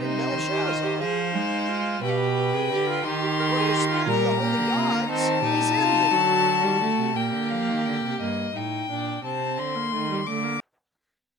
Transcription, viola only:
Already playing: D#4
0.48 G4
0.66 F4
0.83 G4
0.99 G#4
1.34 D#4
1.68 F4
2.03 G4
2.54 G#4
2.71 G4
2.89 F4
3.04 D#4
3.22 G4
3.39 A#4
3.56 G#4
3.73 G4
3.90 F4
4.07 G3
4.41 A#3
5.09 C4
5.44 D#4
6.12 F#3
6.63 G3
6.81 A3
7.15 A#3
8.20 A#3
8.55 D#4
8.90 D4
9.24 C4
9.75 A#3
9.92 A3
10.10 G3
10.26 A3
10.44 A#3

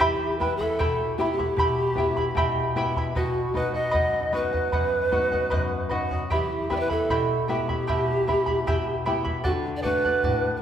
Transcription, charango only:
0.00 E4 G4 E5 G5 B5
0.40 E4 E5 G5 B5
0.61 E4 E5 B5
0.79 E4 G4 E5 G5 B5
1.19 E4 E5 G5 B5
1.39 E4 E5 B5
1.58 E4 G4 E5 G5 B5
1.98 E4 E5 G5 B5
2.17 E4 E5 B5
2.37 E4 G4 E5 G5 B5
2.76 E4 E5 G5 B5
2.97 E4 E5 B5
3.16 B4 D#5 F#5
3.55 B4 D#5 F#5
3.74 D#5 F#5
3.91 B4 D#5 F#5
4.32 B4 D#5 F#5
4.52 D#5 F#5
4.72 B4 D#5 F#5
5.11 B4 D#5 F#5
5.32 D#5 F#5
5.50 B4 D#5 F#5
5.89 B4 D#5 F#5
6.11 D#5 F#5
6.30 E4 G4 E5 G5 B5
6.70 E4 E5 G5 B5
6.89 E4 E5 B5
7.10 E4 G4 E5 G5 B5
7.48 E4 E5 G5 B5
7.69 E4 E5 B5
7.87 E4 G4 E5 G5 B5
8.27 E4 E5 G5 B5
8.46 E4 E5 B5
8.67 E4 G4 E5 G5 B5
9.06 E4 E5 G5 B5
9.25 E4 E5 B5
9.44 A4 D5 F#5
9.82 A4 D5 F#5
10.05 D5 F#5
10.23 A4 D5 F#5

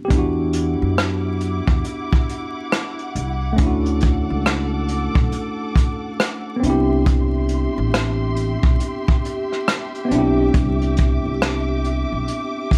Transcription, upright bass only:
0.11 E2
0.82 F#2
1.68 E2
3.15 C2
3.59 D2
4.30 C#2
5.15 B1
6.63 C2
7.78 A1
8.64 B1
10.11 B1
10.54 C2
11.25 C2
12.12 B1

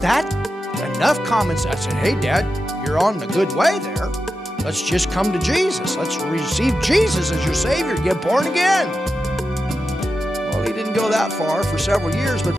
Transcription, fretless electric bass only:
0.31 G1
1.41 G1
2.86 G1
4.60 G2
5.42 D2
6.52 D2
7.97 D2
9.07 C2
10.52 G1
11.63 G1

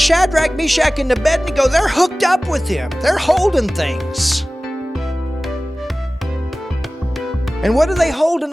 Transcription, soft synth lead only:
0.39 B4
0.71 B4
0.85 D5
1.16 D5
2.43 B4
2.92 C5
3.23 B4
3.38 C5
3.69 C5
4.96 E5
5.44 D5
5.76 D5
5.90 E5
6.22 C5
6.53 A4
7.16 B4
7.48 A4
7.97 A#4

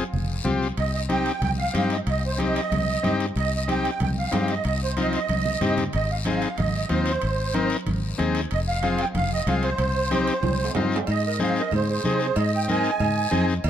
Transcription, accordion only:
0.78 D#5
0.94 D#5
1.11 G5
1.44 G5
1.59 F5
1.93 D#5
2.09 D#5
2.26 C5
2.43 D#5
2.57 D#5
3.38 D#5
3.55 D#5
3.71 G5
4.03 G5
4.18 F5
4.51 D#5
4.67 D#5
4.83 C5
4.99 D#5
5.15 D#5
5.95 D#5
6.11 F5
6.28 F5
6.58 D#5
6.92 C5
7.08 C5
8.53 D#5
8.68 F5
9.01 G5
9.17 F5
9.33 D#5
9.48 F5
9.63 C5
11.10 D#5
11.26 D#5
11.43 F5
11.59 D#5
11.75 C5
11.89 C5
12.06 C5
12.23 C5
12.39 D#5
12.54 G5
12.71 G#5

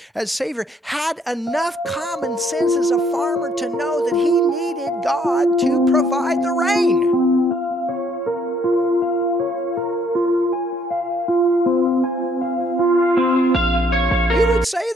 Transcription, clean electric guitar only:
1.47 F5
1.85 C#5
2.23 A#4
2.60 F4
2.98 F5
3.36 C#5
3.73 A#4
4.11 F4
4.49 G#5
4.87 F5
5.24 F4
5.62 C4
6.00 G#5
6.38 F5
6.75 F4
7.13 C4
7.51 F5
7.89 C#5
8.26 A#4
8.64 F4
9.02 F5
9.40 C#5
9.77 A#4
10.15 F4
10.53 G#5
10.90 F5
11.28 F4
11.66 C4
12.04 G#5
12.41 F5
12.79 F4
13.17 C4
13.55 F5
13.92 C#5
14.30 A#4

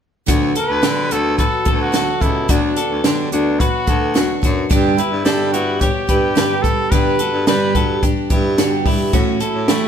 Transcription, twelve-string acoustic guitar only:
0.26 D3 F#3 B3 F#4 A4
0.55 B3 F#4 A4
0.82 D3 F#3 B3 F#4 A4
1.10 B3 F#4 A4
1.38 F#3 B3 F#4 A4
1.65 B3 F#4 A4
1.92 D3 F#3 B3 F#4 A4
2.20 B3 F#4 A4
2.48 D3 F#3 B3 F#4 A4
2.78 B3 F#4 A4
3.04 D3 F#3 B3 F#4 A4
3.33 B3 F#4 A4
3.60 F#3 B3 F#4 A4
3.87 B3 F#4 A4
4.14 D3 F#3 B3 F#4 A4
4.42 B3 F#4 A4
4.69 G2 D3 G3 B3 D4 G4
4.97 G3 B3 D4 G4
5.25 G2 D3 G3 B3 D4 G4
5.53 G3 B3 D4 G4
5.79 G3 B3 D4 G4
6.07 G3 B3 D4 G4
6.35 G2 D3 G3 B3 D4 G4
6.65 G3 B3 D4 G4
6.92 G2 D3 G3 B3 D4 G4
7.20 G3 B3 D4 G4
7.47 G2 D3 G3 B3 D4 G4
7.75 G3 B3 D4 G4
8.02 G3 B3 D4 G4
8.30 G3 B3 D4 G4
8.58 G2 D3 G3 B3 D4 G4
8.86 G3 B3 D4 G4
9.13 A2 E3 F#3 A3 C#4 F#4
9.41 F#3 A3 C#4 F#4
9.68 A2 E3 F#3 A3 C#4 F#4

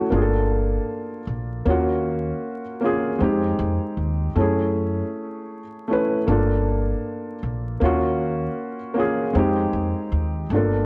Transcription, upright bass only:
0.12 G1
1.27 A#1
1.66 D#2
3.20 F2
3.59 F2
3.97 D#2
4.36 F#2
6.28 G1
7.43 A#1
7.82 D#2
9.35 F2
9.73 F2
10.12 D#2
10.50 G1

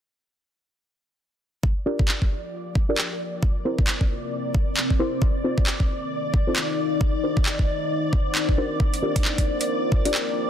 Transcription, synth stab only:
1.86 D4 F4 G4 A#4 D5
2.89 D4 F4 G4 A#4 D5
3.65 C4 E4 G4 A#4 C5
4.99 C4 E4 G4 A#4 C5
5.44 C4 D#4 F4 A4 C5
6.47 C4 D#4 F4 A4 C5
7.23 D4 D#4 F#4 A#4 C5
8.58 D4 D#4 F#4 A#4 C5
9.02 D4 F4 G4 A#4 D5
10.05 D4 F4 G4 A#4 D5

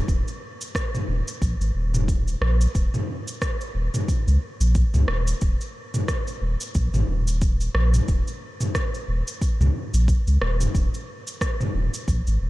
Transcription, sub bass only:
0.08 D#1
1.08 D#1
1.42 A#1
1.60 G#1
1.75 D#1
2.41 A#1
2.75 D#1
3.75 D#1
4.27 C#2
4.61 A#1
4.94 C#2
5.08 D#1
5.42 D#1
6.42 D#1
6.75 A#1
6.94 G#1
7.08 D#1
7.75 A#1
8.08 D#1
9.08 D#1
9.60 C#2
9.94 A#1
10.27 C#2
10.41 D#1
10.75 D#1
11.74 D#1
12.08 A#1
12.27 G#1
12.41 D#1

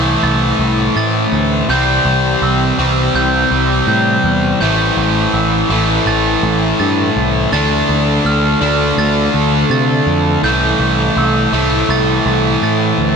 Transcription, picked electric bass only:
Already playing: C2
0.23 C2
0.59 C2
0.96 A2
1.32 D2
1.69 C2
2.05 C2
2.42 C2
2.78 C2
3.14 C2
3.51 C2
3.87 A2
4.24 E2
4.60 A1
4.97 A1
5.34 A1
5.70 A1
6.06 A1
6.43 A1
6.80 G2
7.16 C2
7.52 D2
7.89 D2
8.25 D2
8.62 D2
8.98 D2
9.34 D2
9.70 C3
10.07 F2
10.43 C2
10.79 C2
11.17 C2
11.52 C2
11.89 C2
12.26 C2
12.62 A2
12.98 D2

